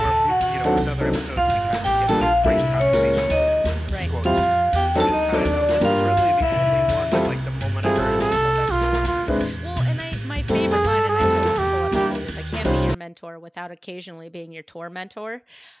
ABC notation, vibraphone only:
X:1
M:4/4
L:1/8
Q:"Swing" 1/4=167
K:F
V:1 name="Vibraphone"
a ^f f2 z3 =f- | f z g a f e2 _d- | _d d _e2 z3 f- | f2 g a _e d3 |
f3 e4 z | z8 | z8 | z8 |
z8 |]